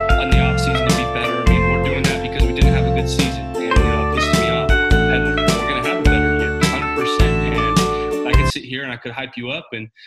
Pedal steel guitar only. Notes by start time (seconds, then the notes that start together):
0.09 F5
0.30 F5
0.75 E5
0.87 D5
1.24 D5
1.46 C5
3.71 C5
3.76 D5
4.17 D#5
4.23 E5
4.70 F#5
4.92 F#5
5.38 E5
5.50 D5
5.85 E5
6.07 F#5
8.33 C5